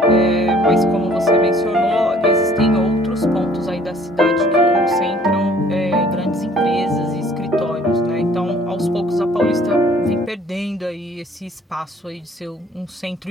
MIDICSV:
0, 0, Header, 1, 2, 480
1, 0, Start_track
1, 0, Key_signature, -1, "minor"
1, 0, Tempo, 624350
1, 32, Time_signature, 4, 2, 24, 8
1, 1472, Tempo, 652174
1, 2912, Tempo, 692841
1, 3872, Key_signature, -2, "minor"
1, 3872, Tempo, 659341
1, 4832, Tempo, 626305
1, 7665, End_track
2, 0, Start_track
2, 0, Title_t, "Upright piano"
2, 0, Program_c, 0, 0
2, 0, Control_c, 0, 64, 127
2, 18, Note_on_c, 0, 74, 81
2, 27, Note_on_c, 0, 69, 51
2, 29, Note_on_c, 0, 65, 58
2, 41, Control_c, 0, 64, 0
2, 55, Note_on_c, 0, 38, 58
2, 154, Control_c, 0, 64, 127
2, 371, Note_on_c, 0, 79, 75
2, 393, Note_off_c, 0, 74, 0
2, 490, Note_off_c, 0, 69, 0
2, 491, Note_on_c, 0, 77, 74
2, 500, Note_on_c, 0, 74, 53
2, 502, Note_on_c, 0, 69, 55
2, 503, Note_off_c, 0, 79, 0
2, 513, Note_on_c, 0, 53, 45
2, 519, Note_on_c, 0, 57, 44
2, 522, Note_on_c, 0, 62, 44
2, 832, Note_off_c, 0, 77, 0
2, 851, Note_on_c, 0, 76, 65
2, 954, Note_off_c, 0, 65, 0
2, 965, Note_off_c, 0, 74, 0
2, 968, Note_off_c, 0, 69, 0
2, 976, Note_on_c, 0, 74, 83
2, 980, Note_on_c, 0, 69, 59
2, 982, Note_off_c, 0, 76, 0
2, 988, Note_on_c, 0, 65, 62
2, 1341, Note_on_c, 0, 77, 78
2, 1355, Note_off_c, 0, 74, 0
2, 1459, Note_off_c, 0, 77, 0
2, 1469, Note_on_c, 0, 76, 71
2, 1698, Note_off_c, 0, 69, 0
2, 1699, Note_off_c, 0, 65, 0
2, 1709, Note_on_c, 0, 69, 56
2, 1709, Note_on_c, 0, 74, 87
2, 1710, Note_on_c, 0, 65, 57
2, 1715, Note_off_c, 0, 76, 0
2, 1925, Note_off_c, 0, 53, 0
2, 1928, Note_off_c, 0, 57, 0
2, 1929, Note_off_c, 0, 62, 0
2, 1933, Note_off_c, 0, 38, 0
2, 1959, Note_on_c, 0, 38, 70
2, 1962, Control_c, 0, 64, 0
2, 2092, Control_c, 0, 64, 127
2, 2429, Note_on_c, 0, 53, 46
2, 2434, Note_on_c, 0, 60, 47
2, 2436, Note_on_c, 0, 62, 49
2, 3133, Note_on_c, 0, 72, 81
2, 3140, Note_on_c, 0, 64, 61
2, 3267, Note_off_c, 0, 74, 0
2, 3278, Note_on_c, 0, 74, 64
2, 3365, Note_off_c, 0, 74, 0
2, 3366, Note_off_c, 0, 69, 0
2, 3367, Note_off_c, 0, 65, 0
2, 3373, Note_off_c, 0, 64, 0
2, 3375, Note_on_c, 0, 74, 87
2, 3380, Note_on_c, 0, 65, 65
2, 3395, Note_off_c, 0, 72, 0
2, 3399, Note_on_c, 0, 77, 68
2, 3513, Note_off_c, 0, 77, 0
2, 3521, Note_on_c, 0, 79, 65
2, 3633, Note_off_c, 0, 79, 0
2, 3634, Note_on_c, 0, 81, 70
2, 3838, Note_off_c, 0, 65, 0
2, 3842, Note_off_c, 0, 53, 0
2, 3845, Note_off_c, 0, 60, 0
2, 3846, Note_off_c, 0, 62, 0
2, 3848, Note_off_c, 0, 38, 0
2, 3852, Note_off_c, 0, 81, 0
2, 3857, Note_off_c, 0, 74, 0
2, 3863, Note_on_c, 0, 82, 71
2, 3867, Note_on_c, 0, 74, 50
2, 3869, Note_on_c, 0, 43, 46
2, 3880, Control_c, 0, 64, 0
2, 4001, Control_c, 0, 64, 127
2, 4104, Note_on_c, 0, 50, 38
2, 4324, Note_off_c, 0, 74, 0
2, 4356, Note_on_c, 0, 74, 55
2, 4358, Note_on_c, 0, 81, 73
2, 4363, Note_on_c, 0, 58, 44
2, 4365, Note_off_c, 0, 82, 0
2, 4600, Note_on_c, 0, 62, 39
2, 4803, Note_off_c, 0, 74, 0
2, 4822, Note_on_c, 0, 70, 52
2, 4823, Note_on_c, 0, 79, 76
2, 4825, Note_off_c, 0, 58, 0
2, 4837, Note_on_c, 0, 58, 43
2, 4848, Note_off_c, 0, 81, 0
2, 5040, Note_off_c, 0, 50, 0
2, 5076, Note_on_c, 0, 50, 46
2, 5307, Note_off_c, 0, 58, 0
2, 5319, Note_on_c, 0, 58, 46
2, 5520, Note_off_c, 0, 70, 0
2, 5528, Note_off_c, 0, 62, 0
2, 5557, Note_on_c, 0, 75, 66
2, 5562, Note_on_c, 0, 67, 49
2, 5573, Note_off_c, 0, 79, 0
2, 5769, Note_off_c, 0, 43, 0
2, 5781, Note_off_c, 0, 50, 0
2, 5787, Note_off_c, 0, 67, 0
2, 5789, Note_off_c, 0, 58, 0
2, 5803, Note_on_c, 0, 74, 56
2, 5807, Note_on_c, 0, 65, 46
2, 5809, Note_off_c, 0, 75, 0
2, 5810, Control_c, 0, 64, 0
2, 5815, Note_on_c, 0, 46, 57
2, 5937, Control_c, 0, 64, 127
2, 6067, Note_on_c, 0, 53, 46
2, 6285, Note_off_c, 0, 74, 0
2, 6297, Note_on_c, 0, 74, 46
2, 6522, Note_off_c, 0, 53, 0
2, 6534, Note_on_c, 0, 53, 52
2, 6735, Note_off_c, 0, 65, 0
2, 6772, Note_on_c, 0, 65, 44
2, 6995, Note_off_c, 0, 46, 0
2, 6995, Note_on_c, 0, 72, 61
2, 7006, Note_on_c, 0, 46, 51
2, 7006, Note_on_c, 0, 63, 56
2, 7211, Note_off_c, 0, 74, 0
2, 7223, Note_off_c, 0, 63, 0
2, 7231, Note_on_c, 0, 74, 67
2, 7238, Note_off_c, 0, 65, 0
2, 7240, Note_off_c, 0, 72, 0
2, 7248, Note_on_c, 0, 62, 52
2, 7250, Note_on_c, 0, 65, 62
2, 7448, Note_off_c, 0, 53, 0
2, 7484, Note_off_c, 0, 46, 0
2, 7496, Note_on_c, 0, 46, 50
2, 7665, Note_off_c, 0, 46, 0
2, 7665, Note_off_c, 0, 62, 0
2, 7665, Note_off_c, 0, 65, 0
2, 7665, Note_off_c, 0, 74, 0
2, 7665, End_track
0, 0, End_of_file